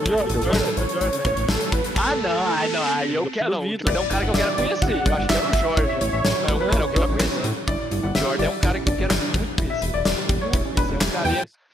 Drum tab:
CC |----------------|x---------------|x---------------|----------------|
HH |xxxx-xxxxxxx-xxx|----------------|--x-x-x-x-x-x-x-|x-x-x-x-x-x-x-x-|
CP |----------------|----------------|------------x---|------------x---|
SD |----o-------o---|----------------|----o-------o---|----o-------o---|
BD |o---------o---o-|o---------------|o-------o-o---o-|o-----o-o-o-----|

CC |----------------|----------------|
HH |x-x-x-o-x-x-x-x-|x-x-x-x-x-x-x-o-|
CP |------------x---|------------x---|
SD |----o-------o---|----o-------o---|
BD |o-------o-o---o-|o-----o-o-o-----|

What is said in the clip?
O Jordan. O Jordan. O Jordan. É. Ah, não, ah, não, aí eu quero. Não, o Jordan é um cara que eu quero conhecer. Eu achei que era o Jorge ali. Mas é um não, cara que eu quero conhecer. Jordan. O Jordan é um cara que eu quero muito conhecer, muito conhecer. É um carinha. É